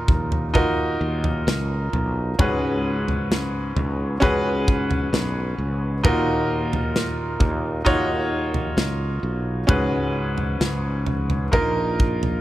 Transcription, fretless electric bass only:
0.08 0.97 D#2 medium
1.01 1.44 D#2 loud
1.47 1.90 C#2 loud
1.93 2.36 B1 loud
2.39 3.72 C#2 loud
3.76 4.19 C#2 loud
4.22 5.09 C#2 loud
5.13 5.55 B1 loud
5.58 6.01 C#2 loud
6.04 7.37 D#2 loud
7.40 7.82 D#2 loud
7.86 8.73 D#2 loud
8.77 9.20 C#2 loud
9.23 9.66 B1 loud
9.69 10.56 C#2 loud
10.60 11.49 C#2 loud
11.53 12.41 A#1 loud

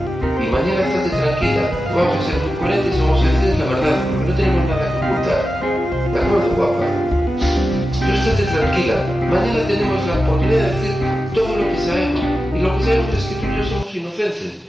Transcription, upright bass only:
0.22 0.46 D#2 medium
0.52 1.00 F2 medium
1.12 1.24 C2 medium
1.42 1.66 G#2 medium
1.72 2.20 G2 loud
2.32 2.44 D2 medium
2.62 2.86 B2 medium
2.92 3.40 C2 medium
3.52 3.64 G2 loud
3.83 4.06 D#2 medium
4.12 4.60 C2 medium
4.71 4.84 G2 medium
5.02 5.26 D#2 medium
5.32 5.80 F2 medium
5.92 6.04 C2 medium
6.22 6.46 G#2 medium
6.52 7.00 G2 medium
7.11 7.23 D2 loud
7.42 7.66 D2 medium
7.72 8.20 C2 medium
8.31 8.44 G2 medium
8.62 8.86 D#2 medium
8.92 9.40 C2 medium
9.52 9.76 G2 medium
9.82 10.14 G2 medium
10.12 10.60 C2 loud
10.72 10.96 G2 medium
11.02 11.34 G2 medium
11.32 11.80 G1 medium
11.92 12.16 D2 medium
12.22 12.52 B1 medium
12.52 13.00 C2 medium
13.12 13.36 G2 medium
13.42 13.56 G1 medium
13.58 13.72 B1 medium
13.72 13.83 C2 medium

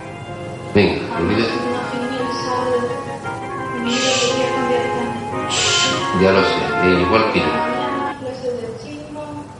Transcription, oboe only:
1.13 1.42 C5 medium
1.40 1.49 D#5 medium
1.48 1.77 C#5 medium
1.75 1.85 C5 medium
1.83 2.01 A#4 medium
2.02 2.22 G#4 medium
2.20 3.07 C#5 medium
3.24 3.36 A#4 medium
3.50 3.59 C#5 medium
3.58 3.84 C5 medium
3.84 3.88 A#4 medium
3.92 4.10 G#4 medium
4.10 4.28 G4 medium
4.29 5.13 C5 medium
5.32 5.60 D#5 medium
5.58 5.66 F#5 medium
5.67 5.92 F5 medium
5.93 5.96 D#5 medium
6.01 6.20 C#5 loud
6.19 6.35 C5 medium
6.35 6.47 F5 medium
6.62 6.71 F#5 medium
6.69 6.95 F5 loud
6.96 6.99 D#5 medium
7.03 7.11 C#5 medium
7.20 7.28 C5 medium
7.37 7.90 D#5 medium
7.89 8.06 C#5 medium
8.07 8.12 C5 medium

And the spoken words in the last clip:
Venga, olvídate. me imaginé el sábado mi vida podría cambiar tanto. Ya lo sé, eh, igual que yo. La mañana, clase de chino.